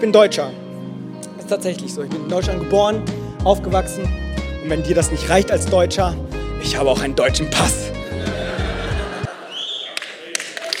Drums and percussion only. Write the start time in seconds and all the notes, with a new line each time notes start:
2.11 snare
2.29 snare
2.42 kick, closed hi-hat
2.62 snare
2.75 closed hi-hat
2.93 closed hi-hat
3.07 snare, clap, closed hi-hat
3.40 kick, closed hi-hat
3.72 kick, closed hi-hat
4.04 kick, closed hi-hat
4.37 snare, clap, closed hi-hat
4.69 closed hi-hat
5.01 kick, closed hi-hat
5.21 snare
5.34 closed hi-hat
5.51 closed hi-hat
5.66 snare, clap, closed hi-hat
5.99 kick, closed hi-hat
6.32 closed hi-hat
6.64 closed hi-hat
6.96 snare, clap, closed hi-hat
7.28 kick, closed hi-hat
7.61 kick, closed hi-hat
7.81 snare
7.94 closed hi-hat
8.11 closed hi-hat
8.26 snare, clap, closed hi-hat
8.58 kick, closed hi-hat
8.91 kick, closed hi-hat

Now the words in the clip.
bin Deutscher. Das ist tatsächlich so. Ich bin in Deutschland geboren, aufgewachsen. Und wenn dir das nicht reicht als Deutscher, ich habe auch einen deutschen Pass.